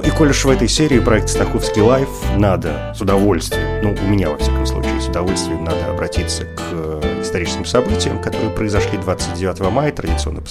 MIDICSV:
0, 0, Header, 1, 4, 480
1, 0, Start_track
1, 0, Tempo, 436364
1, 33, Time_signature, 4, 2, 24, 8
1, 11496, End_track
2, 0, Start_track
2, 0, Title_t, "Nylon-string guitar"
2, 0, Program_c, 0, 24
2, 39, Note_on_c, 0, 74, 106
2, 45, Note_on_c, 0, 71, 86
2, 483, Note_off_c, 0, 74, 0
2, 487, Note_off_c, 0, 71, 0
2, 847, Note_on_c, 0, 67, 64
2, 852, Note_on_c, 0, 71, 80
2, 989, Note_off_c, 0, 67, 0
2, 997, Note_on_c, 0, 65, 67
2, 1003, Note_on_c, 0, 69, 88
2, 1007, Note_off_c, 0, 71, 0
2, 1443, Note_off_c, 0, 65, 0
2, 1464, Note_off_c, 0, 69, 0
2, 1478, Note_on_c, 0, 69, 92
2, 1480, Note_on_c, 0, 65, 69
2, 1778, Note_off_c, 0, 65, 0
2, 1790, Note_off_c, 0, 69, 0
2, 1793, Note_on_c, 0, 72, 94
2, 1804, Note_on_c, 0, 69, 74
2, 1941, Note_off_c, 0, 72, 0
2, 1946, Note_on_c, 0, 71, 91
2, 1948, Note_off_c, 0, 69, 0
2, 1953, Note_on_c, 0, 67, 74
2, 2868, Note_off_c, 0, 71, 0
2, 2872, Note_off_c, 0, 67, 0
2, 3867, Note_on_c, 0, 74, 96
2, 3869, Note_on_c, 0, 69, 86
2, 4631, Note_off_c, 0, 74, 0
2, 4633, Note_off_c, 0, 69, 0
2, 4679, Note_on_c, 0, 69, 66
2, 4680, Note_on_c, 0, 72, 89
2, 4734, Note_off_c, 0, 69, 0
2, 4734, Note_off_c, 0, 72, 0
2, 4839, Note_on_c, 0, 69, 87
2, 4845, Note_on_c, 0, 64, 71
2, 5287, Note_off_c, 0, 64, 0
2, 5299, Note_off_c, 0, 69, 0
2, 5311, Note_on_c, 0, 69, 85
2, 5315, Note_on_c, 0, 64, 69
2, 5763, Note_off_c, 0, 64, 0
2, 5806, Note_off_c, 0, 69, 0
2, 5810, Note_on_c, 0, 64, 67
2, 5810, Note_on_c, 0, 67, 89
2, 6250, Note_off_c, 0, 64, 0
2, 6276, Note_off_c, 0, 67, 0
2, 6280, Note_on_c, 0, 69, 71
2, 6280, Note_on_c, 0, 72, 91
2, 6726, Note_off_c, 0, 69, 0
2, 6759, Note_on_c, 0, 71, 64
2, 6766, Note_off_c, 0, 72, 0
2, 6771, Note_on_c, 0, 74, 83
2, 7517, Note_off_c, 0, 71, 0
2, 7523, Note_off_c, 0, 74, 0
2, 7724, Note_on_c, 0, 69, 84
2, 7728, Note_on_c, 0, 74, 103
2, 8479, Note_off_c, 0, 69, 0
2, 8520, Note_off_c, 0, 74, 0
2, 8525, Note_on_c, 0, 72, 85
2, 8526, Note_on_c, 0, 69, 69
2, 8669, Note_off_c, 0, 72, 0
2, 8670, Note_off_c, 0, 69, 0
2, 8694, Note_on_c, 0, 65, 68
2, 8695, Note_on_c, 0, 69, 85
2, 9133, Note_off_c, 0, 65, 0
2, 9156, Note_off_c, 0, 69, 0
2, 9164, Note_on_c, 0, 72, 91
2, 9169, Note_on_c, 0, 69, 74
2, 9610, Note_off_c, 0, 69, 0
2, 9636, Note_off_c, 0, 72, 0
2, 9640, Note_on_c, 0, 71, 84
2, 9650, Note_on_c, 0, 67, 67
2, 10586, Note_off_c, 0, 71, 0
2, 10586, Note_on_c, 0, 69, 84
2, 11035, Note_off_c, 0, 69, 0
2, 11040, Note_off_c, 0, 67, 0
2, 11496, End_track
3, 0, Start_track
3, 0, Title_t, "Steel-string acoustic guitar"
3, 0, Program_c, 1, 25
3, 37, Note_on_c, 1, 50, 60
3, 38, Note_on_c, 1, 55, 55
3, 41, Note_on_c, 1, 59, 60
3, 44, Note_on_c, 1, 62, 62
3, 48, Note_on_c, 1, 67, 66
3, 286, Note_off_c, 1, 50, 0
3, 286, Note_off_c, 1, 55, 0
3, 288, Note_off_c, 1, 59, 0
3, 289, Note_off_c, 1, 62, 0
3, 291, Note_off_c, 1, 67, 0
3, 519, Note_on_c, 1, 50, 77
3, 521, Note_on_c, 1, 59, 82
3, 522, Note_on_c, 1, 55, 75
3, 522, Note_on_c, 1, 62, 79
3, 529, Note_on_c, 1, 67, 83
3, 649, Note_off_c, 1, 50, 0
3, 650, Note_off_c, 1, 59, 0
3, 651, Note_off_c, 1, 55, 0
3, 651, Note_off_c, 1, 62, 0
3, 654, Note_off_c, 1, 67, 0
3, 1010, Note_on_c, 1, 53, 58
3, 1011, Note_on_c, 1, 60, 63
3, 1013, Note_on_c, 1, 64, 58
3, 1017, Note_on_c, 1, 69, 69
3, 1253, Note_off_c, 1, 53, 0
3, 1253, Note_off_c, 1, 60, 0
3, 1255, Note_off_c, 1, 64, 0
3, 1256, Note_off_c, 1, 69, 0
3, 1481, Note_on_c, 1, 53, 65
3, 1488, Note_on_c, 1, 60, 76
3, 1492, Note_on_c, 1, 64, 76
3, 1493, Note_on_c, 1, 69, 83
3, 1611, Note_off_c, 1, 53, 0
3, 1614, Note_off_c, 1, 60, 0
3, 1616, Note_off_c, 1, 64, 0
3, 1617, Note_off_c, 1, 69, 0
3, 1958, Note_on_c, 1, 50, 54
3, 1963, Note_on_c, 1, 55, 55
3, 1963, Note_on_c, 1, 59, 58
3, 1968, Note_on_c, 1, 62, 62
3, 1968, Note_on_c, 1, 67, 59
3, 2208, Note_off_c, 1, 50, 0
3, 2210, Note_off_c, 1, 55, 0
3, 2210, Note_off_c, 1, 59, 0
3, 2212, Note_off_c, 1, 62, 0
3, 2212, Note_off_c, 1, 67, 0
3, 2441, Note_on_c, 1, 50, 67
3, 2441, Note_on_c, 1, 55, 67
3, 2441, Note_on_c, 1, 59, 80
3, 2446, Note_on_c, 1, 62, 77
3, 2448, Note_on_c, 1, 67, 74
3, 2571, Note_off_c, 1, 50, 0
3, 2572, Note_off_c, 1, 55, 0
3, 2572, Note_off_c, 1, 59, 0
3, 2574, Note_off_c, 1, 62, 0
3, 2575, Note_off_c, 1, 67, 0
3, 2922, Note_on_c, 1, 55, 53
3, 2925, Note_on_c, 1, 50, 57
3, 2927, Note_on_c, 1, 59, 62
3, 2929, Note_on_c, 1, 67, 54
3, 2930, Note_on_c, 1, 62, 62
3, 3170, Note_off_c, 1, 55, 0
3, 3172, Note_off_c, 1, 50, 0
3, 3173, Note_off_c, 1, 59, 0
3, 3174, Note_off_c, 1, 62, 0
3, 3174, Note_off_c, 1, 67, 0
3, 3396, Note_on_c, 1, 50, 68
3, 3396, Note_on_c, 1, 59, 73
3, 3397, Note_on_c, 1, 55, 75
3, 3403, Note_on_c, 1, 67, 77
3, 3404, Note_on_c, 1, 62, 70
3, 3529, Note_off_c, 1, 59, 0
3, 3530, Note_off_c, 1, 50, 0
3, 3530, Note_off_c, 1, 55, 0
3, 3533, Note_off_c, 1, 62, 0
3, 3533, Note_off_c, 1, 67, 0
3, 3874, Note_on_c, 1, 53, 56
3, 3883, Note_on_c, 1, 60, 56
3, 3884, Note_on_c, 1, 64, 55
3, 3889, Note_on_c, 1, 69, 67
3, 4127, Note_off_c, 1, 53, 0
3, 4131, Note_off_c, 1, 60, 0
3, 4132, Note_off_c, 1, 64, 0
3, 4134, Note_off_c, 1, 69, 0
3, 4357, Note_on_c, 1, 53, 69
3, 4361, Note_on_c, 1, 60, 67
3, 4368, Note_on_c, 1, 64, 78
3, 4370, Note_on_c, 1, 69, 73
3, 4490, Note_off_c, 1, 53, 0
3, 4492, Note_off_c, 1, 60, 0
3, 4496, Note_off_c, 1, 64, 0
3, 4497, Note_off_c, 1, 69, 0
3, 4831, Note_on_c, 1, 48, 55
3, 4831, Note_on_c, 1, 52, 60
3, 4832, Note_on_c, 1, 57, 59
3, 4841, Note_on_c, 1, 64, 57
3, 4845, Note_on_c, 1, 69, 58
3, 5085, Note_off_c, 1, 48, 0
3, 5085, Note_off_c, 1, 52, 0
3, 5086, Note_off_c, 1, 57, 0
3, 5090, Note_off_c, 1, 64, 0
3, 5092, Note_off_c, 1, 69, 0
3, 5316, Note_on_c, 1, 48, 70
3, 5319, Note_on_c, 1, 52, 76
3, 5323, Note_on_c, 1, 57, 66
3, 5324, Note_on_c, 1, 69, 81
3, 5325, Note_on_c, 1, 64, 82
3, 5450, Note_off_c, 1, 48, 0
3, 5451, Note_off_c, 1, 52, 0
3, 5453, Note_off_c, 1, 57, 0
3, 5454, Note_off_c, 1, 69, 0
3, 5455, Note_off_c, 1, 64, 0
3, 5796, Note_on_c, 1, 53, 60
3, 5799, Note_on_c, 1, 60, 56
3, 5803, Note_on_c, 1, 64, 63
3, 5805, Note_on_c, 1, 69, 60
3, 6048, Note_off_c, 1, 53, 0
3, 6050, Note_off_c, 1, 60, 0
3, 6051, Note_off_c, 1, 64, 0
3, 6053, Note_off_c, 1, 69, 0
3, 6264, Note_on_c, 1, 53, 66
3, 6269, Note_on_c, 1, 60, 76
3, 6270, Note_on_c, 1, 64, 78
3, 6273, Note_on_c, 1, 69, 76
3, 6404, Note_off_c, 1, 53, 0
3, 6407, Note_off_c, 1, 60, 0
3, 6407, Note_off_c, 1, 64, 0
3, 6408, Note_off_c, 1, 69, 0
3, 6752, Note_on_c, 1, 52, 52
3, 6756, Note_on_c, 1, 59, 58
3, 6762, Note_on_c, 1, 68, 62
3, 6764, Note_on_c, 1, 62, 60
3, 7006, Note_off_c, 1, 52, 0
3, 7008, Note_off_c, 1, 59, 0
3, 7011, Note_off_c, 1, 68, 0
3, 7012, Note_off_c, 1, 62, 0
3, 7238, Note_on_c, 1, 52, 68
3, 7243, Note_on_c, 1, 59, 74
3, 7247, Note_on_c, 1, 62, 85
3, 7250, Note_on_c, 1, 68, 81
3, 7371, Note_off_c, 1, 52, 0
3, 7374, Note_off_c, 1, 59, 0
3, 7376, Note_off_c, 1, 62, 0
3, 7377, Note_off_c, 1, 68, 0
3, 7717, Note_on_c, 1, 52, 53
3, 7722, Note_on_c, 1, 55, 59
3, 7724, Note_on_c, 1, 64, 59
3, 7725, Note_on_c, 1, 60, 63
3, 7727, Note_on_c, 1, 69, 62
3, 7968, Note_off_c, 1, 52, 0
3, 7970, Note_off_c, 1, 55, 0
3, 7971, Note_off_c, 1, 64, 0
3, 7972, Note_off_c, 1, 60, 0
3, 7973, Note_off_c, 1, 69, 0
3, 8192, Note_on_c, 1, 52, 66
3, 8199, Note_on_c, 1, 55, 74
3, 8200, Note_on_c, 1, 64, 77
3, 8200, Note_on_c, 1, 69, 86
3, 8201, Note_on_c, 1, 60, 76
3, 8328, Note_off_c, 1, 52, 0
3, 8331, Note_off_c, 1, 55, 0
3, 8332, Note_off_c, 1, 60, 0
3, 8332, Note_off_c, 1, 64, 0
3, 8332, Note_off_c, 1, 69, 0
3, 8670, Note_on_c, 1, 53, 58
3, 8675, Note_on_c, 1, 60, 58
3, 8679, Note_on_c, 1, 62, 64
3, 8679, Note_on_c, 1, 69, 63
3, 8924, Note_off_c, 1, 53, 0
3, 8927, Note_off_c, 1, 60, 0
3, 8929, Note_off_c, 1, 62, 0
3, 8929, Note_off_c, 1, 69, 0
3, 9154, Note_on_c, 1, 53, 68
3, 9159, Note_on_c, 1, 60, 76
3, 9163, Note_on_c, 1, 62, 81
3, 9163, Note_on_c, 1, 69, 77
3, 9289, Note_off_c, 1, 53, 0
3, 9291, Note_off_c, 1, 60, 0
3, 9293, Note_off_c, 1, 62, 0
3, 9293, Note_off_c, 1, 69, 0
3, 9623, Note_on_c, 1, 50, 54
3, 9625, Note_on_c, 1, 53, 58
3, 9628, Note_on_c, 1, 59, 58
3, 9633, Note_on_c, 1, 62, 62
3, 9635, Note_on_c, 1, 67, 67
3, 9881, Note_off_c, 1, 50, 0
3, 9882, Note_off_c, 1, 53, 0
3, 9883, Note_off_c, 1, 59, 0
3, 9885, Note_off_c, 1, 62, 0
3, 9887, Note_off_c, 1, 67, 0
3, 10109, Note_on_c, 1, 50, 76
3, 10111, Note_on_c, 1, 53, 69
3, 10117, Note_on_c, 1, 59, 73
3, 10118, Note_on_c, 1, 62, 71
3, 10123, Note_on_c, 1, 67, 74
3, 10246, Note_off_c, 1, 50, 0
3, 10246, Note_off_c, 1, 53, 0
3, 10250, Note_off_c, 1, 59, 0
3, 10250, Note_off_c, 1, 62, 0
3, 10253, Note_off_c, 1, 67, 0
3, 10595, Note_on_c, 1, 50, 56
3, 10595, Note_on_c, 1, 53, 59
3, 10598, Note_on_c, 1, 59, 60
3, 10599, Note_on_c, 1, 62, 60
3, 10603, Note_on_c, 1, 67, 62
3, 10847, Note_off_c, 1, 50, 0
3, 10847, Note_off_c, 1, 53, 0
3, 10848, Note_off_c, 1, 59, 0
3, 10848, Note_off_c, 1, 62, 0
3, 10851, Note_off_c, 1, 67, 0
3, 11071, Note_on_c, 1, 50, 73
3, 11072, Note_on_c, 1, 53, 75
3, 11077, Note_on_c, 1, 59, 77
3, 11077, Note_on_c, 1, 62, 68
3, 11078, Note_on_c, 1, 67, 81
3, 11207, Note_off_c, 1, 50, 0
3, 11208, Note_off_c, 1, 53, 0
3, 11210, Note_off_c, 1, 59, 0
3, 11210, Note_off_c, 1, 62, 0
3, 11210, Note_off_c, 1, 67, 0
3, 11496, End_track
4, 0, Start_track
4, 0, Title_t, "Upright bass"
4, 0, Program_c, 2, 32
4, 42, Note_on_c, 2, 31, 95
4, 807, Note_off_c, 2, 31, 0
4, 1010, Note_on_c, 2, 29, 91
4, 1773, Note_off_c, 2, 29, 0
4, 1958, Note_on_c, 2, 31, 90
4, 2341, Note_off_c, 2, 31, 0
4, 2448, Note_on_c, 2, 35, 79
4, 2852, Note_off_c, 2, 35, 0
4, 2926, Note_on_c, 2, 33, 78
4, 3331, Note_off_c, 2, 33, 0
4, 3410, Note_on_c, 2, 31, 83
4, 3813, Note_off_c, 2, 31, 0
4, 3889, Note_on_c, 2, 29, 85
4, 4654, Note_off_c, 2, 29, 0
4, 4844, Note_on_c, 2, 36, 83
4, 5610, Note_off_c, 2, 36, 0
4, 5802, Note_on_c, 2, 41, 93
4, 6569, Note_off_c, 2, 41, 0
4, 6775, Note_on_c, 2, 40, 84
4, 7536, Note_off_c, 2, 40, 0
4, 7732, Note_on_c, 2, 40, 92
4, 8494, Note_off_c, 2, 40, 0
4, 8681, Note_on_c, 2, 41, 84
4, 9447, Note_off_c, 2, 41, 0
4, 9640, Note_on_c, 2, 43, 92
4, 10023, Note_off_c, 2, 43, 0
4, 10121, Note_on_c, 2, 41, 83
4, 10527, Note_off_c, 2, 41, 0
4, 10603, Note_on_c, 2, 40, 76
4, 11009, Note_off_c, 2, 40, 0
4, 11086, Note_on_c, 2, 38, 83
4, 11491, Note_off_c, 2, 38, 0
4, 11496, End_track
0, 0, End_of_file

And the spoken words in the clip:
и коль уж в этой серии проект «Стаховский лайф» надо с удовольствием, ну, у меня, во всяком случае, с удовольствием надо обратиться к э, историческим событиям, которые произошли 29 мая, традиционно по